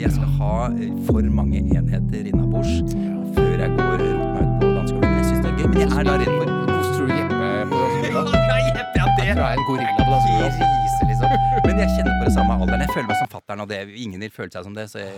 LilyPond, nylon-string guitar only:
\new Staff \with { instrumentName = "Nylon-string guitar" } { \time 4/4 \key e \dorian \tempo 4 = 145 r1 | r1 | g'4 fis'8 g'4. g'4 | e'4 fis'8. g'16 r8 fis'8 b'8 fis'8 |
fis'4 e'8 fis'4 ais'4. | e''4 fis''8. g''16 r8 e''8 b''8 g''8 | g''4 fis''8 g''4. g''4 | e''4 fis''8. g''16 r8 fis''8 b''8 fis''8 | }